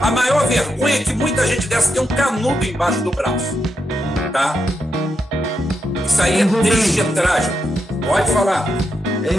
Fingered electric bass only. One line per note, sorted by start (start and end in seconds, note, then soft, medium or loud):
0.04 0.14 G#1 loud
0.44 0.53 A#1 medium
0.69 0.78 G#1 medium
0.82 1.00 G#2 loud
1.07 1.26 G#1 loud
1.33 1.52 G#1 medium
1.72 1.81 F#1 medium
1.84 1.94 F#1 medium
1.98 2.07 G1 medium
2.10 2.20 G#1 loud
2.49 2.58 A#1 medium
2.74 2.84 G#1 loud
2.87 3.06 G#2 medium
3.26 3.36 G#1 medium
3.52 3.62 G#1 medium
3.78 3.87 F#1 medium
3.91 4.00 C#2 medium
4.04 4.17 D2 medium
4.17 4.26 D#2 medium
4.55 4.65 F#2 medium
4.81 4.90 D#2 loud
4.94 5.13 D#3 medium
5.33 5.42 D#2 medium
5.58 5.68 D#2 medium
5.84 5.93 C#2 medium
5.97 6.06 C#2 medium
6.10 6.19 D2 medium
6.22 6.32 D#2 loud
6.61 6.71 F#2 medium
6.87 6.96 D#2 medium
7.00 7.18 D#3 medium
7.38 7.48 D#2 medium
7.64 7.73 D#2 medium
7.90 7.99 C#2 medium
8.03 8.12 F#1 medium
8.16 8.25 G1 medium
8.28 8.38 G#1 loud
8.67 8.77 A#1 medium
8.93 9.03 G#1 medium
9.06 9.25 G#2 medium